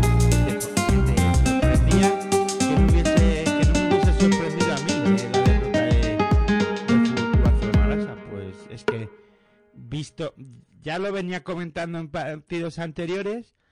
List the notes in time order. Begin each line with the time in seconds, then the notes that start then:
Already playing: A#1
0.03 G#4, open hi-hat, shaker
0.20 open hi-hat, shaker
0.32 D4, open hi-hat, shaker
0.48 G#3, shaker
0.61 shaker
0.77 F4, open hi-hat, shaker
0.89 C2 G3, kick, open hi-hat, shaker
1.06 shaker
1.17 F2 C4, open hi-hat, shaker
1.34 C2, kick, open hi-hat, shaker
1.45 C4, open hi-hat, shaker
1.62 C2 D#4, shaker
1.74 A#1, kick, shaker
1.91 G3, open hi-hat, shaker
2.03 G4, open hi-hat, shaker
2.21 shaker
2.32 G4, open hi-hat, shaker
2.49 open hi-hat, shaker
2.60 C4, open hi-hat, shaker
2.77 G3, kick, shaker
2.88 kick, shaker
3.05 D#4, open hi-hat, shaker
3.17 G3, kick, open hi-hat, shaker
3.35 shaker
3.46 D4, open hi-hat, shaker
3.62 kick, open hi-hat, shaker
3.74 D4, open hi-hat, shaker
3.91 G4, shaker
4.03 kick, shaker
4.20 G3, open hi-hat, shaker
4.31 A#4, open hi-hat, shaker
4.50 shaker
4.60 A#4, open hi-hat, shaker
4.77 open hi-hat, shaker
4.89 D4, open hi-hat, shaker
5.05 G3, shaker
5.18 shaker
5.34 G4, open hi-hat, shaker
5.46 G#3, kick, open hi-hat, shaker
5.63 shaker
5.74 D#4, open hi-hat, shaker
5.91 kick, open hi-hat, shaker
6.03 D#4, open hi-hat, shaker
6.19 G#4, shaker
6.31 kick, shaker
6.48 G#3, open hi-hat, shaker
6.60 A#4, open hi-hat, shaker
6.76 open hi-hat, shaker
6.88 A#3, open hi-hat, shaker
7.05 open hi-hat, shaker
7.17 A#4, open hi-hat, shaker
7.33 G#3, kick, shaker
7.45 kick, shaker
7.62 G#3, open hi-hat, shaker
7.74 G#3, kick
8.88 cross-stick